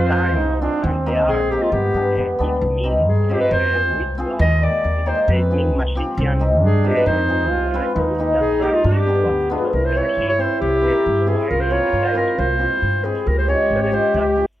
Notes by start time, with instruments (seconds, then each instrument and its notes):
Already playing: upright bass F2, trombone F4, clarinet B4
0.03 clarinet C5
0.17 hammered dulcimer C4 F4 G#4
0.38 upright bass C2, trombone D#4
0.61 hammered dulcimer C4 F4 G#4, trombone D4
0.84 upright bass D#2, trombone C4
1.06 hammered dulcimer A#3 D#4 G4
1.28 upright bass A#1, clarinet G#4
1.50 hammered dulcimer A#3 D#4 G4, clarinet G4
1.62 clarinet F4
1.72 upright bass G2, trombone B3, clarinet G4
1.94 upright bass G2, hammered dulcimer B3 D4 G4
2.17 upright bass F2, trombone B3
2.39 upright bass D2, hammered dulcimer B3 D4 G4
2.61 upright bass C2
2.83 hammered dulcimer C4 D#4 G4
3.06 upright bass G2, clarinet G#4
3.29 hammered dulcimer C4 D#4 F4, clarinet G4
3.40 clarinet B4
3.51 upright bass F2, clarinet C5
3.73 hammered dulcimer C4 F4 G#4
3.95 upright bass C2
4.18 hammered dulcimer C4 F4 G#4
4.39 upright bass D#2, clarinet D#5
4.61 hammered dulcimer A#3 D#4 G4, clarinet D5
4.84 upright bass D#2
5.06 hammered dulcimer A#3 D#4 G4, clarinet C5
5.21 clarinet C5
5.28 upright bass F2, clarinet B4
5.51 hammered dulcimer C4 F4 G#4
5.73 upright bass C2
5.95 hammered dulcimer C4 F4 G4
6.18 upright bass C2, trombone C4
6.39 hammered dulcimer C4 D#4 G4
6.62 upright bass G2, trombone D4, clarinet G#4
6.84 hammered dulcimer C4 D#4 F4, clarinet G4
6.96 clarinet B4
7.06 upright bass F2, trombone D#4, clarinet C5
7.28 hammered dulcimer C4 F4 G#4
7.50 upright bass C2, trombone F4
7.74 hammered dulcimer C4 F4 B4
7.96 upright bass D#2, trombone D#4
8.19 hammered dulcimer A#3 D#4 G4
8.40 upright bass A#1, clarinet G#4
8.62 hammered dulcimer A#3 D#4 A#4, clarinet G4
8.73 clarinet F4
8.84 upright bass G2, trombone D4, clarinet G4
9.07 hammered dulcimer B3 D4 G4
9.28 upright bass D2, trombone B3
9.50 hammered dulcimer B3 D4 F4, clarinet G#4
9.73 upright bass C2, trombone E4, clarinet A#4
9.85 clarinet C5
9.95 hammered dulcimer C4 E4 G4, clarinet C#5
10.17 upright bass G2
10.29 clarinet C#5
10.38 hammered dulcimer C4 E4 G4, clarinet C5
10.61 upright bass C2, clarinet G4
10.81 hammered dulcimer C4 E4 A#4
11.06 upright bass G2
11.26 hammered dulcimer C4 E4 G4, clarinet G#4
11.50 upright bass C2, trombone F4, clarinet A#4
11.60 clarinet C5
11.71 hammered dulcimer C4 E4 A#4, clarinet C#5
11.93 upright bass G2
12.04 clarinet C5
12.14 hammered dulcimer C4 E4 G4, clarinet A#4
12.38 upright bass C2, clarinet C5
12.59 hammered dulcimer C4 E4 G4
12.82 upright bass G2
13.04 hammered dulcimer C4 E4 G4, clarinet G#4
13.26 upright bass C#2, trombone G4, clarinet A#4
13.38 clarinet C5
13.48 hammered dulcimer G#3 C#4 F4, clarinet C#5
13.70 upright bass G#1
13.82 clarinet C#5
13.92 hammered dulcimer G#3 C#4 F4, clarinet C5
14.14 upright bass C#2, clarinet G4
14.36 hammered dulcimer G#3 C#4 F4